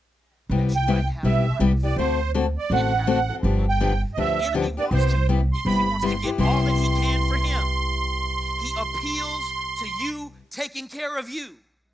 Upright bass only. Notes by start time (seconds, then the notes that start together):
0.49 C2
1.23 B1
1.60 C2
1.96 D2
2.70 A1
3.43 G1
4.17 D2
4.91 C2
5.65 G1
6.38 C2